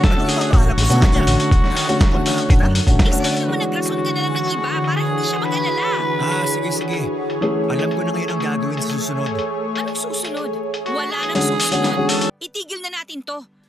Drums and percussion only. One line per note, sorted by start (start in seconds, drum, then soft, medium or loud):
0.04 kick loud
0.04 snare loud
0.04 closed hi-hat medium
0.04 tambourine soft
0.29 open hi-hat loud
0.29 tambourine medium
0.41 closed hi-hat medium
0.41 tambourine soft
0.53 kick loud
0.53 closed hi-hat medium
0.53 tambourine soft
0.78 open hi-hat loud
0.78 tambourine medium
0.90 closed hi-hat medium
0.90 tambourine soft
1.02 kick loud
1.02 snare loud
1.02 closed hi-hat medium
1.02 tambourine soft
1.27 open hi-hat loud
1.27 tambourine medium
1.40 closed hi-hat medium
1.40 tambourine soft
1.51 kick loud
1.51 closed hi-hat medium
1.51 tambourine soft
1.64 snare soft
1.76 open hi-hat loud
1.76 tambourine medium
1.89 closed hi-hat medium
1.89 tambourine soft
2.01 kick loud
2.01 snare loud
2.01 closed hi-hat medium
2.01 tambourine soft
2.26 open hi-hat loud
2.26 tambourine medium
2.38 closed hi-hat medium
2.38 tambourine soft
2.50 kick loud
2.50 closed hi-hat medium
2.50 tambourine soft
2.75 open hi-hat loud
2.75 tambourine medium
2.87 kick medium
2.87 closed hi-hat medium
2.87 tambourine soft
2.99 kick loud
2.99 snare loud
2.99 closed hi-hat medium
2.99 tambourine soft
3.24 open hi-hat loud
3.24 tambourine medium
3.37 closed hi-hat medium
3.37 tambourine soft
3.49 closed hi-hat soft
3.86 closed hi-hat medium
3.98 closed hi-hat soft
4.35 closed hi-hat medium
4.47 closed hi-hat soft
4.84 closed hi-hat medium
4.96 closed hi-hat soft
5.33 closed hi-hat medium
5.45 closed hi-hat soft
5.82 closed hi-hat medium
5.95 closed hi-hat soft
6.32 closed hi-hat medium
6.44 closed hi-hat soft
6.81 closed hi-hat medium
6.93 closed hi-hat soft
7.30 closed hi-hat medium
7.42 closed hi-hat soft
7.79 closed hi-hat medium
7.91 closed hi-hat soft
8.28 closed hi-hat medium
8.40 closed hi-hat soft
8.77 closed hi-hat medium
8.90 closed hi-hat soft
9.26 closed hi-hat medium
9.39 closed hi-hat soft
9.75 closed hi-hat medium
9.88 closed hi-hat soft
10.25 closed hi-hat medium
10.37 closed hi-hat soft
10.74 closed hi-hat medium
10.86 closed hi-hat soft
11.23 closed hi-hat medium
11.35 snare soft
11.35 closed hi-hat medium
11.35 tambourine soft
11.60 open hi-hat medium
11.60 tambourine medium
11.72 closed hi-hat medium
11.72 tambourine soft
11.84 snare soft
11.84 closed hi-hat medium
11.84 tambourine soft
12.09 open hi-hat loud
12.09 tambourine medium
12.21 closed hi-hat medium
12.21 tambourine soft